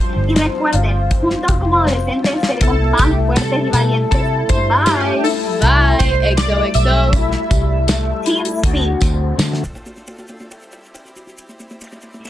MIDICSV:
0, 0, Header, 1, 5, 480
1, 0, Start_track
1, 0, Key_signature, 0, "major"
1, 0, Tempo, 751880
1, 1669, Time_signature, 4, 2, 24, 8
1, 6155, End_track
2, 0, Start_track
2, 0, Title_t, "Synth keys"
2, 0, Program_c, 0, 88
2, 0, Note_on_c, 0, 72, 86
2, 1409, Note_off_c, 0, 72, 0
2, 1676, Note_on_c, 0, 69, 94
2, 1913, Note_on_c, 0, 67, 71
2, 1920, Note_off_c, 0, 69, 0
2, 2002, Note_off_c, 0, 67, 0
2, 2150, Note_on_c, 0, 69, 82
2, 2616, Note_off_c, 0, 69, 0
2, 2624, Note_on_c, 0, 69, 86
2, 2866, Note_on_c, 0, 72, 80
2, 2874, Note_off_c, 0, 69, 0
2, 3112, Note_on_c, 0, 67, 92
2, 3116, Note_off_c, 0, 72, 0
2, 3132, Note_off_c, 0, 67, 0
2, 3160, Note_on_c, 0, 65, 77
2, 3192, Note_on_c, 0, 67, 90
2, 3202, Note_off_c, 0, 65, 0
2, 3336, Note_off_c, 0, 67, 0
2, 3343, Note_on_c, 0, 69, 87
2, 3801, Note_off_c, 0, 69, 0
2, 3824, Note_on_c, 0, 72, 92
2, 4068, Note_on_c, 0, 74, 101
2, 4075, Note_off_c, 0, 72, 0
2, 4307, Note_on_c, 0, 76, 91
2, 4316, Note_off_c, 0, 74, 0
2, 5243, Note_off_c, 0, 76, 0
2, 6155, End_track
3, 0, Start_track
3, 0, Title_t, "Clean electric guitar"
3, 0, Program_c, 1, 27
3, 0, Note_on_c, 1, 43, 78
3, 0, Note_on_c, 1, 53, 61
3, 0, Note_on_c, 1, 60, 61
3, 218, Note_off_c, 1, 60, 0
3, 220, Note_on_c, 1, 60, 62
3, 459, Note_on_c, 1, 65, 56
3, 700, Note_off_c, 1, 60, 0
3, 702, Note_on_c, 1, 60, 61
3, 938, Note_off_c, 1, 65, 0
3, 946, Note_on_c, 1, 65, 59
3, 1175, Note_off_c, 1, 60, 0
3, 1178, Note_on_c, 1, 60, 59
3, 1413, Note_off_c, 1, 65, 0
3, 1421, Note_on_c, 1, 65, 61
3, 1666, Note_off_c, 1, 43, 0
3, 1666, Note_off_c, 1, 65, 0
3, 1669, Note_on_c, 1, 64, 73
3, 1715, Note_off_c, 1, 53, 0
3, 1898, Note_off_c, 1, 60, 0
3, 1900, Note_on_c, 1, 57, 65
3, 2139, Note_on_c, 1, 55, 63
3, 2373, Note_off_c, 1, 57, 0
3, 2376, Note_on_c, 1, 57, 58
3, 2621, Note_off_c, 1, 64, 0
3, 2623, Note_on_c, 1, 64, 71
3, 2863, Note_off_c, 1, 55, 0
3, 2866, Note_on_c, 1, 55, 52
3, 3107, Note_off_c, 1, 57, 0
3, 3109, Note_on_c, 1, 57, 69
3, 3342, Note_off_c, 1, 64, 0
3, 3345, Note_on_c, 1, 64, 53
3, 3579, Note_off_c, 1, 64, 0
3, 3582, Note_on_c, 1, 64, 64
3, 3819, Note_off_c, 1, 57, 0
3, 3822, Note_on_c, 1, 57, 69
3, 3841, Note_off_c, 1, 55, 0
3, 4070, Note_on_c, 1, 55, 61
3, 4302, Note_off_c, 1, 57, 0
3, 4305, Note_on_c, 1, 57, 62
3, 4541, Note_off_c, 1, 64, 0
3, 4549, Note_on_c, 1, 64, 76
3, 4778, Note_off_c, 1, 55, 0
3, 4786, Note_on_c, 1, 55, 66
3, 5023, Note_off_c, 1, 57, 0
3, 5026, Note_on_c, 1, 57, 67
3, 5260, Note_off_c, 1, 64, 0
3, 5267, Note_on_c, 1, 64, 61
3, 5508, Note_on_c, 1, 50, 89
3, 5509, Note_off_c, 1, 64, 0
3, 5514, Note_on_c, 1, 66, 81
3, 5556, Note_off_c, 1, 55, 0
3, 5746, Note_off_c, 1, 57, 0
3, 5748, Note_on_c, 1, 60, 66
3, 5987, Note_on_c, 1, 57, 67
3, 6155, Note_off_c, 1, 50, 0
3, 6155, Note_off_c, 1, 57, 0
3, 6155, Note_off_c, 1, 60, 0
3, 6155, Note_off_c, 1, 66, 0
3, 6155, End_track
4, 0, Start_track
4, 0, Title_t, "Fingered electric bass"
4, 0, Program_c, 2, 33
4, 103, Note_on_c, 2, 31, 91
4, 297, Note_off_c, 2, 31, 0
4, 468, Note_on_c, 2, 31, 88
4, 852, Note_off_c, 2, 31, 0
4, 951, Note_on_c, 2, 29, 80
4, 1334, Note_off_c, 2, 29, 0
4, 1669, Note_on_c, 2, 36, 93
4, 1861, Note_off_c, 2, 36, 0
4, 1914, Note_on_c, 2, 36, 83
4, 2147, Note_on_c, 2, 48, 94
4, 2157, Note_off_c, 2, 36, 0
4, 2340, Note_off_c, 2, 48, 0
4, 2381, Note_on_c, 2, 47, 92
4, 2577, Note_off_c, 2, 47, 0
4, 2630, Note_on_c, 2, 48, 97
4, 2822, Note_off_c, 2, 48, 0
4, 2871, Note_on_c, 2, 43, 95
4, 3255, Note_off_c, 2, 43, 0
4, 3590, Note_on_c, 2, 36, 103
4, 3782, Note_off_c, 2, 36, 0
4, 3836, Note_on_c, 2, 36, 97
4, 4218, Note_off_c, 2, 36, 0
4, 4308, Note_on_c, 2, 35, 94
4, 4693, Note_off_c, 2, 35, 0
4, 4797, Note_on_c, 2, 36, 86
4, 5178, Note_off_c, 2, 36, 0
4, 5514, Note_on_c, 2, 38, 89
4, 5704, Note_off_c, 2, 38, 0
4, 5758, Note_on_c, 2, 38, 94
4, 5947, Note_off_c, 2, 38, 0
4, 5990, Note_on_c, 2, 50, 107
4, 6155, Note_off_c, 2, 50, 0
4, 6155, End_track
5, 0, Start_track
5, 0, Title_t, "Drums"
5, 230, Note_on_c, 9, 42, 76
5, 232, Note_on_c, 9, 38, 100
5, 293, Note_off_c, 9, 42, 0
5, 296, Note_off_c, 9, 38, 0
5, 464, Note_on_c, 9, 42, 69
5, 528, Note_off_c, 9, 42, 0
5, 708, Note_on_c, 9, 42, 72
5, 709, Note_on_c, 9, 36, 91
5, 771, Note_off_c, 9, 42, 0
5, 773, Note_off_c, 9, 36, 0
5, 831, Note_on_c, 9, 38, 36
5, 894, Note_off_c, 9, 38, 0
5, 945, Note_on_c, 9, 42, 58
5, 949, Note_on_c, 9, 36, 82
5, 1009, Note_off_c, 9, 42, 0
5, 1013, Note_off_c, 9, 36, 0
5, 1194, Note_on_c, 9, 38, 52
5, 1257, Note_off_c, 9, 38, 0
5, 1432, Note_on_c, 9, 38, 78
5, 1496, Note_off_c, 9, 38, 0
5, 1551, Note_on_c, 9, 38, 70
5, 1615, Note_off_c, 9, 38, 0
5, 1665, Note_on_c, 9, 42, 101
5, 1665, Note_on_c, 9, 54, 29
5, 1667, Note_on_c, 9, 36, 111
5, 1729, Note_off_c, 9, 42, 0
5, 1729, Note_off_c, 9, 54, 0
5, 1731, Note_off_c, 9, 36, 0
5, 1899, Note_on_c, 9, 54, 49
5, 1910, Note_on_c, 9, 42, 87
5, 1911, Note_on_c, 9, 36, 91
5, 1963, Note_off_c, 9, 54, 0
5, 1974, Note_off_c, 9, 42, 0
5, 1975, Note_off_c, 9, 36, 0
5, 2143, Note_on_c, 9, 54, 79
5, 2147, Note_on_c, 9, 42, 83
5, 2150, Note_on_c, 9, 38, 116
5, 2207, Note_off_c, 9, 54, 0
5, 2211, Note_off_c, 9, 42, 0
5, 2214, Note_off_c, 9, 38, 0
5, 2382, Note_on_c, 9, 42, 76
5, 2390, Note_on_c, 9, 54, 48
5, 2446, Note_off_c, 9, 42, 0
5, 2454, Note_off_c, 9, 54, 0
5, 2629, Note_on_c, 9, 36, 102
5, 2630, Note_on_c, 9, 42, 68
5, 2630, Note_on_c, 9, 54, 49
5, 2693, Note_off_c, 9, 36, 0
5, 2693, Note_off_c, 9, 42, 0
5, 2694, Note_off_c, 9, 54, 0
5, 2867, Note_on_c, 9, 42, 69
5, 2871, Note_on_c, 9, 36, 84
5, 2875, Note_on_c, 9, 54, 44
5, 2931, Note_off_c, 9, 42, 0
5, 2934, Note_off_c, 9, 36, 0
5, 2939, Note_off_c, 9, 54, 0
5, 3102, Note_on_c, 9, 42, 88
5, 3109, Note_on_c, 9, 38, 98
5, 3114, Note_on_c, 9, 54, 69
5, 3166, Note_off_c, 9, 42, 0
5, 3173, Note_off_c, 9, 38, 0
5, 3178, Note_off_c, 9, 54, 0
5, 3348, Note_on_c, 9, 46, 62
5, 3356, Note_on_c, 9, 54, 30
5, 3412, Note_off_c, 9, 46, 0
5, 3420, Note_off_c, 9, 54, 0
5, 3586, Note_on_c, 9, 42, 90
5, 3650, Note_off_c, 9, 42, 0
5, 3827, Note_on_c, 9, 54, 45
5, 3831, Note_on_c, 9, 42, 80
5, 3832, Note_on_c, 9, 36, 97
5, 3890, Note_off_c, 9, 54, 0
5, 3895, Note_off_c, 9, 42, 0
5, 3896, Note_off_c, 9, 36, 0
5, 4070, Note_on_c, 9, 42, 75
5, 4070, Note_on_c, 9, 54, 78
5, 4072, Note_on_c, 9, 38, 121
5, 4134, Note_off_c, 9, 42, 0
5, 4134, Note_off_c, 9, 54, 0
5, 4136, Note_off_c, 9, 38, 0
5, 4303, Note_on_c, 9, 42, 77
5, 4313, Note_on_c, 9, 54, 48
5, 4366, Note_off_c, 9, 42, 0
5, 4377, Note_off_c, 9, 54, 0
5, 4551, Note_on_c, 9, 36, 108
5, 4552, Note_on_c, 9, 42, 78
5, 4552, Note_on_c, 9, 54, 44
5, 4615, Note_off_c, 9, 36, 0
5, 4616, Note_off_c, 9, 42, 0
5, 4616, Note_off_c, 9, 54, 0
5, 4671, Note_on_c, 9, 38, 39
5, 4735, Note_off_c, 9, 38, 0
5, 4793, Note_on_c, 9, 36, 85
5, 4793, Note_on_c, 9, 54, 49
5, 4794, Note_on_c, 9, 42, 63
5, 4857, Note_off_c, 9, 36, 0
5, 4857, Note_off_c, 9, 54, 0
5, 4858, Note_off_c, 9, 42, 0
5, 5031, Note_on_c, 9, 42, 90
5, 5032, Note_on_c, 9, 54, 64
5, 5037, Note_on_c, 9, 38, 106
5, 5095, Note_off_c, 9, 42, 0
5, 5096, Note_off_c, 9, 54, 0
5, 5101, Note_off_c, 9, 38, 0
5, 5273, Note_on_c, 9, 42, 77
5, 5274, Note_on_c, 9, 54, 27
5, 5336, Note_off_c, 9, 42, 0
5, 5338, Note_off_c, 9, 54, 0
5, 5395, Note_on_c, 9, 42, 53
5, 5459, Note_off_c, 9, 42, 0
5, 5513, Note_on_c, 9, 36, 118
5, 5515, Note_on_c, 9, 42, 113
5, 5577, Note_off_c, 9, 36, 0
5, 5578, Note_off_c, 9, 42, 0
5, 5749, Note_on_c, 9, 54, 45
5, 5756, Note_on_c, 9, 36, 103
5, 5757, Note_on_c, 9, 42, 85
5, 5813, Note_off_c, 9, 54, 0
5, 5820, Note_off_c, 9, 36, 0
5, 5821, Note_off_c, 9, 42, 0
5, 5994, Note_on_c, 9, 42, 71
5, 5995, Note_on_c, 9, 54, 88
5, 5997, Note_on_c, 9, 38, 120
5, 6058, Note_off_c, 9, 42, 0
5, 6059, Note_off_c, 9, 54, 0
5, 6060, Note_off_c, 9, 38, 0
5, 6155, End_track
0, 0, End_of_file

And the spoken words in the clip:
Y recuerden, juntos como adolescentes seremos más fuertes y valientes. Bye. Bye. XOXO. Teen Speak.